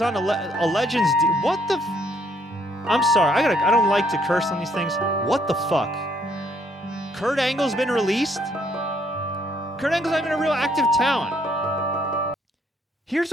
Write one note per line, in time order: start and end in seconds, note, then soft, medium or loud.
0.00 2.49 G2 medium
0.00 0.61 D3 medium
0.00 1.25 G3 medium
0.00 0.29 G5 medium
0.00 0.15 A5 medium
0.16 0.54 A5 medium
0.29 2.36 G5 medium
0.54 1.02 A5 medium
0.62 3.11 D3 medium
0.96 2.81 A#5 medium
1.25 1.87 G3 medium
1.87 3.74 G3 medium
2.50 4.97 G2 medium
2.84 3.05 A#5 medium
2.84 4.47 D6 medium
2.99 3.21 A5 medium
3.12 5.58 D3 medium
3.22 3.56 A5 medium
3.38 3.73 G5 medium
3.50 3.68 A#5 medium
3.62 3.84 A5 medium
3.73 4.34 G3 medium
3.73 3.98 G5 medium
3.84 5.77 A5 medium
3.98 4.12 G5 medium
4.12 6.19 G5 medium
4.32 6.22 G3 medium
4.32 6.63 E5 medium
4.74 7.20 D5 medium
4.98 9.13 G2 medium
4.98 8.15 G4 medium
5.59 7.26 D3 medium
6.22 6.82 G3 medium
6.82 7.89 G3 medium
7.27 9.75 D3 medium
7.58 7.94 G5 medium
7.73 9.66 A5 medium
7.89 8.51 G3 medium
7.95 8.35 G5 medium
8.36 10.07 G5 medium
8.51 10.38 G3 medium
8.51 10.86 E5 medium
8.74 11.20 D5 medium
9.14 11.61 G2 medium
9.75 12.24 D3 medium
10.07 10.16 G5 medium
10.16 10.23 G5 medium
10.23 10.30 G5 medium
10.30 10.37 G5 medium
10.38 11.00 G3 soft
10.38 10.45 G5 medium
10.46 10.99 G5 medium
10.62 10.89 A#5 medium
10.83 12.34 A5 medium
10.99 12.34 G3 medium
10.99 12.34 G5 medium
11.31 11.63 E5 medium
11.44 11.77 D5 medium
11.62 12.34 G2 soft
11.62 11.93 E5 medium
11.78 12.12 D5 medium
11.94 12.04 E5 medium
12.05 12.34 E5 medium
12.13 12.34 D5 medium
12.25 12.34 D3 medium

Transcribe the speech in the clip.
on a, Le- a Legends, de- what the? I'm sorry, I gotta. I don't like to curse on these things. What the fuck? Kurt Angle's been released. Kurt Angle's not even a real active talent. Here's